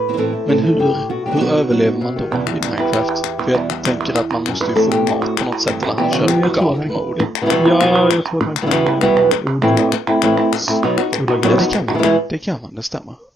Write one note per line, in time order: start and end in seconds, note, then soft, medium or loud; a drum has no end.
0.00 0.93 A2 medium
0.00 0.18 B4 loud
0.08 0.12 E3 medium
0.08 0.12 A3 medium
0.08 0.12 C4 medium
0.08 0.13 E4 medium
0.13 0.17 E3 medium
0.13 0.17 A3 medium
0.13 0.17 C4 medium
0.13 0.17 E4 medium
0.17 0.32 A2 medium
0.17 0.32 E3 medium
0.17 0.33 A3 medium
0.17 0.33 C4 medium
0.17 0.32 E4 medium
0.17 0.49 A4 medium
0.33 0.48 A3 soft
0.33 0.48 C4 soft
0.33 0.48 E4 soft
0.48 0.63 A2 medium
0.48 0.63 E3 medium
0.48 0.63 A3 medium
0.48 0.63 C4 medium
0.48 0.62 E4 medium
0.48 0.80 A4 medium
0.63 0.78 A3 soft
0.63 0.79 C4 soft
0.63 0.78 E4 soft
0.79 0.94 G2 medium
0.79 1.10 G4 medium
0.79 muted nylon-string guitar stroke medium
0.94 1.10 A2 medium
1.09 2.30 B2 medium
1.09 1.25 F#4 medium
1.09 muted nylon-string guitar stroke medium
1.26 1.30 F#3 medium
1.26 1.30 B3 medium
1.26 1.31 D#4 soft
1.26 1.31 F#4 medium
1.26 1.41 G4 medium
1.31 1.34 F#3 medium
1.31 1.35 B3 medium
1.31 1.35 D#4 medium
1.31 1.36 F#4 medium
1.36 1.39 F#3 medium
1.36 1.40 B3 medium
1.36 1.40 D#4 medium
1.36 1.40 F#4 medium
1.40 1.55 B2 medium
1.40 1.55 F#3 medium
1.40 1.55 B3 medium
1.40 1.55 D#4 medium
1.40 2.32 F#4 medium
1.40 1.54 F#4 medium
1.55 1.70 B3 soft
1.55 1.70 D#4 soft
1.55 1.70 F#4 soft
1.70 1.85 B2 medium
1.70 1.85 F#3 medium
1.70 1.86 B3 medium
1.70 1.85 D#4 medium
1.70 1.84 F#4 medium
1.86 2.00 B3 soft
1.86 2.01 D#4 soft
1.86 2.00 F#4 soft
2.01 2.16 C3 medium
2.01 muted nylon-string guitar stroke medium
2.16 2.32 D#3 medium
2.31 2.46 E2 medium
2.31 3.53 E2 medium
2.31 2.47 B2 medium
2.31 2.47 E3 medium
2.31 2.47 G3 medium
2.31 2.46 B3 medium
2.31 2.45 E4 medium
2.47 2.61 E3 soft
2.47 2.62 G3 soft
2.47 2.62 B3 medium
2.47 2.62 E4 soft
2.47 clap medium
2.62 2.77 E3 medium
2.62 2.77 G3 medium
2.62 2.77 B3 medium
2.62 2.76 E4 medium
2.62 clap medium
2.77 2.92 E3 soft
2.77 2.92 G3 soft
2.77 2.92 B3 soft
2.77 2.92 E4 soft
2.77 3.23 E4 medium
2.77 2.92 G4 medium
2.77 3.53 B4 medium
2.93 3.52 G4 medium
2.93 muted nylon-string guitar stroke medium
2.93 clap medium
3.24 4.49 E4 medium
3.24 clap medium
3.38 3.53 E3 soft
3.38 3.53 G3 soft
3.38 3.54 B3 soft
3.38 3.53 E4 medium
3.53 3.68 E2 medium
3.53 4.46 E2 medium
3.53 3.69 B2 medium
3.53 3.69 E3 medium
3.53 3.69 G3 medium
3.53 3.69 B3 medium
3.53 3.68 E4 medium
3.69 3.83 E3 soft
3.69 3.84 G3 soft
3.69 3.84 B3 soft
3.69 3.84 E4 soft
3.69 clap medium
3.84 3.99 E3 soft
3.84 3.99 G3 medium
3.84 3.99 B3 medium
3.84 3.98 E4 medium
3.84 clap loud
4.00 4.14 E3 soft
4.00 4.15 G3 soft
4.00 4.15 B3 soft
4.00 4.14 E4 soft
4.15 muted nylon-string guitar stroke medium
4.15 clap medium
4.46 4.60 F#2 medium
4.46 clap medium
4.61 4.76 G2 medium
4.61 4.75 E3 soft
4.61 4.76 G3 soft
4.61 4.76 B3 soft
4.61 4.76 E4 medium
4.61 4.76 B4 loud
4.76 5.06 A2 medium
4.76 5.98 A2 medium
4.76 5.06 E3 medium
4.76 5.06 A3 medium
4.76 5.06 C4 medium
4.76 5.05 E4 medium
4.76 4.91 A4 loud
4.92 5.22 G4 loud
4.92 clap medium
5.06 5.36 A3 soft
5.06 5.36 C4 medium
5.06 5.36 E4 medium
5.06 clap medium
5.22 5.37 F#4 medium
5.37 5.52 G4 loud
5.37 muted nylon-string guitar stroke medium
5.37 clap medium
5.52 5.68 F#4 medium
5.67 5.83 G2 medium
5.67 5.82 E3 soft
5.67 5.83 A3 medium
5.67 5.82 C4 medium
5.67 5.81 E4 medium
5.67 5.82 G4 medium
5.67 clap medium
5.82 5.98 F#2 medium
5.82 5.98 A3 soft
5.82 5.98 C4 soft
5.82 5.97 E4 medium
5.82 5.97 A4 loud
5.98 6.28 E2 medium
5.98 7.19 E2 medium
5.98 6.28 B2 medium
5.98 6.28 E3 medium
5.98 6.28 G3 medium
5.98 6.28 B3 medium
5.98 6.58 B3 soft
5.98 6.27 E4 medium
5.98 6.58 E4 medium
5.98 6.13 G4 loud
6.13 6.29 F#4 medium
6.13 clap medium
6.28 6.59 E3 soft
6.28 6.59 G3 soft
6.28 6.59 B3 soft
6.28 6.58 E4 soft
6.28 6.44 G4 medium
6.28 clap loud
6.44 6.59 F#4 medium
6.59 6.75 G4 medium
6.75 6.90 A4 medium
6.90 7.11 B4 medium
7.20 muted nylon-string guitar stroke medium
7.35 clap loud
7.41 7.45 B2 medium
7.41 7.45 E3 medium
7.41 7.45 G3 medium
7.41 7.46 B3 medium
7.41 7.46 E4 medium
7.46 7.50 B2 medium
7.46 7.50 E3 medium
7.46 7.50 G3 medium
7.46 7.50 B3 medium
7.46 7.50 E4 medium
7.50 7.65 E2 loud
7.50 7.65 B2 loud
7.50 7.65 E3 loud
7.50 7.65 G3 loud
7.50 7.65 B3 loud
7.50 7.64 E4 loud
7.50 clap loud
7.66 7.80 E3 medium
7.66 7.80 G3 medium
7.66 7.80 B3 medium
7.66 7.80 E4 medium
7.80 8.09 E2 medium
7.80 8.10 B2 medium
7.80 8.10 E3 medium
7.80 8.10 G3 loud
7.80 8.10 B3 loud
7.80 8.10 E4 medium
7.80 clap loud
8.11 muted nylon-string guitar stroke medium
8.11 clap loud
8.41 muted nylon-string guitar stroke medium
8.56 clap medium
8.62 8.65 B2 medium
8.62 8.65 E3 medium
8.62 8.66 G3 medium
8.62 8.66 B3 medium
8.62 8.66 E4 medium
8.66 8.70 B2 medium
8.66 8.70 E3 medium
8.66 8.70 G3 medium
8.66 8.71 B3 medium
8.66 8.71 E4 medium
8.71 8.85 E2 medium
8.71 8.86 B2 loud
8.71 8.86 E3 loud
8.71 8.86 G3 loud
8.71 8.86 B3 loud
8.71 8.85 E4 loud
8.71 clap loud
8.86 9.01 E3 medium
8.86 9.01 G3 medium
8.86 9.01 B3 medium
8.86 9.01 E4 medium
9.01 9.30 E2 loud
9.01 9.30 B2 medium
9.01 9.31 E3 medium
9.01 9.31 G3 loud
9.01 9.31 B3 loud
9.01 9.31 E4 medium
9.01 clap medium
9.31 muted nylon-string guitar stroke medium
9.31 clap loud
9.62 9.76 A2 medium
9.62 9.76 A2 loud
9.62 9.77 E3 medium
9.62 9.77 A3 medium
9.62 9.77 C4 loud
9.62 9.77 C4 medium
9.62 9.76 E4 medium
9.77 9.91 A3 soft
9.77 9.92 A3 soft
9.77 9.92 C4 soft
9.77 9.92 C4 medium
9.77 9.92 E4 soft
9.77 9.92 E4 medium
9.77 clap medium
9.92 muted nylon-string guitar stroke medium
9.92 clap loud
10.07 10.22 A3 soft
10.07 10.22 A3 medium
10.07 10.22 C4 soft
10.07 10.22 C4 medium
10.07 10.22 E4 medium
10.22 10.37 A2 medium
10.22 10.37 A2 loud
10.22 10.37 E3 medium
10.22 10.37 E3 loud
10.22 10.37 A3 medium
10.22 10.37 A3 loud
10.22 10.37 C4 medium
10.22 10.38 C4 loud
10.22 10.36 E4 medium
10.22 10.37 E4 loud
10.22 clap medium
10.37 10.52 A3 soft
10.37 10.53 A3 medium
10.37 10.52 C4 soft
10.37 10.53 C4 medium
10.37 10.52 E4 soft
10.37 10.52 E4 medium
10.52 muted nylon-string guitar stroke medium
10.52 clap loud
10.67 10.83 A3 soft
10.67 10.83 A3 medium
10.67 10.82 C4 medium
10.67 10.83 C4 soft
10.67 10.82 E4 medium
10.82 10.97 B2 medium
10.82 10.97 F#3 medium
10.82 10.98 F#3 medium
10.82 10.97 B3 medium
10.82 10.98 B3 medium
10.82 10.97 D#4 medium
10.82 10.98 D#4 loud
10.82 10.96 F#4 medium
10.82 10.97 F#4 medium
10.97 11.12 B3 soft
10.97 11.12 B3 medium
10.97 11.12 D#4 soft
10.97 11.13 D#4 medium
10.97 11.12 F#4 medium
10.97 clap medium
11.12 muted nylon-string guitar stroke medium
11.12 clap medium
11.27 11.42 B3 soft
11.27 11.43 B3 soft
11.27 11.43 D#4 soft
11.27 11.43 D#4 medium
11.27 11.42 F#4 soft
11.27 11.42 F#4 medium
11.42 11.57 B2 medium
11.42 11.57 F#3 medium
11.42 11.58 F#3 medium
11.42 11.58 B3 medium
11.42 11.57 D#4 medium
11.42 11.58 D#4 medium
11.42 11.56 F#4 medium
11.42 11.57 F#4 loud
11.42 clap medium
11.57 11.72 B3 soft
11.57 11.73 B3 medium
11.57 11.72 D#4 soft
11.57 11.73 D#4 medium
11.57 11.72 F#4 medium
11.57 11.73 F#4 medium
11.73 muted nylon-string guitar stroke medium
11.73 clap medium
11.87 11.92 B2 soft
11.87 11.93 E3 soft
11.87 11.93 G#3 soft
11.87 11.94 B3 medium
11.87 11.94 D#4 medium
11.87 11.93 E4 soft
11.87 11.94 F#4 soft
11.87 11.95 F#4 medium
11.93 11.97 B2 medium
11.93 11.97 E3 soft
11.93 11.98 E3 medium
11.93 11.97 G#3 medium
11.93 11.98 G#3 medium
11.93 11.98 B3 medium
11.93 11.98 E4 medium
11.93 11.99 E4 medium
11.98 12.02 B2 medium
11.98 12.02 E3 medium
11.98 12.02 G#3 medium
11.98 12.03 G#3 medium
11.98 12.02 B3 medium
11.98 12.03 B3 medium
11.98 12.03 E4 medium
12.03 12.15 E2 medium
12.03 12.15 E2 loud
12.03 12.15 B2 medium
12.03 12.15 E3 medium
12.03 12.16 E3 loud
12.03 12.15 G#3 medium
12.03 12.16 G#3 loud
12.03 12.15 B3 medium
12.03 12.16 B3 loud
12.03 12.16 E4 medium
12.03 12.16 E4 loud
12.03 clap medium